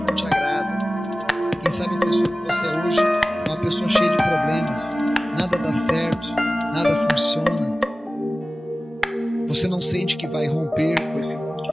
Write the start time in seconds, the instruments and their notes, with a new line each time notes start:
Already playing: 808-style bass D#2, analog synth pad G3 A3 D#4, harp D#5 F5
0.07 cross-stick, closed hi-hat
0.31 808-style bass F1, analog synth pad F4, harp G5, kick, closed hi-hat
0.80 closed hi-hat
1.04 closed hi-hat
1.12 closed hi-hat
1.20 closed hi-hat
1.29 finger snap, closed hi-hat
1.52 808-style bass F1, kick, closed hi-hat
1.66 cross-stick
1.77 closed hi-hat
2.01 cross-stick, closed hi-hat
2.09 closed hi-hat
2.17 closed hi-hat
2.25 808-style bass F1, kick, closed hi-hat
2.49 harp F5
2.74 closed hi-hat
2.97 harp D#5, closed hi-hat
3.06 closed hi-hat
3.14 closed hi-hat
3.22 808-style bass F2, finger snap, closed hi-hat
3.46 808-style bass F1, kick, closed hi-hat
3.70 closed hi-hat
3.95 harp D#5, cross-stick, closed hi-hat
4.03 closed hi-hat
4.11 closed hi-hat
4.19 808-style bass A#1, analog synth pad A#3 D4, harp G5, kick, closed hi-hat
4.67 closed hi-hat
4.91 closed hi-hat
4.99 closed hi-hat
5.07 closed hi-hat
5.16 finger snap, closed hi-hat
5.39 808-style bass A#1, kick, closed hi-hat
5.53 cross-stick
5.64 closed hi-hat
5.88 cross-stick, closed hi-hat
5.96 closed hi-hat
6.04 closed hi-hat
6.12 808-style bass A#1, kick, closed hi-hat
6.37 harp F5
6.61 closed hi-hat
6.84 harp D5, closed hi-hat
7.09 finger snap, closed hi-hat
7.33 closed hi-hat
7.46 cross-stick
7.57 closed hi-hat
7.82 cross-stick, closed hi-hat
8.06 analog synth pad D#2 D#3 A#3 G4 A#4, harp G5
9.03 finger snap
10.24 harp F5
10.72 harp D#5
10.97 finger snap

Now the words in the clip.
não te agrada. Quem sabe a pessoa que você é hoje é uma pessoa cheia de problemas. Nada dá certo, nada funciona. Você não sente que vai romper com esse mundo, que